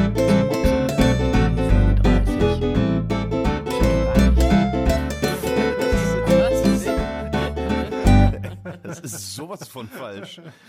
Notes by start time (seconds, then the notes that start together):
Already playing: A1
0.15 C4 E4 A4 C5
0.27 E3 G3 C4 E4 A4
0.51 C4 E4 A4 C5
0.63 D2 D3 A3 C4 F#4 A4
0.89 E5
0.98 B1 D3 A3 C4 F#4 A4 D5
1.19 C4 F#4 A4
1.33 A1 D3 A3 C4 F#4 A4
1.57 C4 F#4 A4
1.69 G1 D3 F3 B3 D4 G4
2.04 D3 F3 B3 D4 G4
2.27 B3 D4 G4
2.39 E1 E3 B3 D4 G#4
2.61 B3 D4 G#4
2.75 A1 E3 G3 C4 E4 A4
3.10 E3 G3 C4 E4 A4
3.31 C4 E4 A4
3.44 D2 D3 A3 C4 F#4 A4
3.66 C4 F#4 A4
3.70 B4
3.80 A1 E3 G3 C4 E4 A4 C5
4.15 B1 E3 G3 C4 E4 A4
4.19 D5
4.36 C4 E4 A4 F5
4.50 C2 E3 G3 C4 E4 A4
4.73 C4 E4 A4
4.85 D2 D3 A3 C4 F#4 A4
4.89 E5
5.10 D5
5.22 D3 A3 C4 F#4 A4 D5
5.43 C4 F#4 A4 B4
5.56 D3 A3 C4 F#4 A4
5.79 C4 F#4 A4 B4
5.92 A1 E3 G3 C4 E4 A4
6.26 E3 G3 C4 E4 A4 C5
6.50 C4 E4 A4
6.63 E3 G3 C4 E4 A4 D5
6.85 C4 E4 A4 E5
6.97 D2 D3 A3 C4 F#4 A4
7.33 D3 A3 C4 F#4 A4
7.56 C4 F#4 A4
7.69 D3 A3 C4 F#4 A4
7.91 C4 F#4 A4
8.04 G1 G2 D3 F3 B3 D4 G4 G5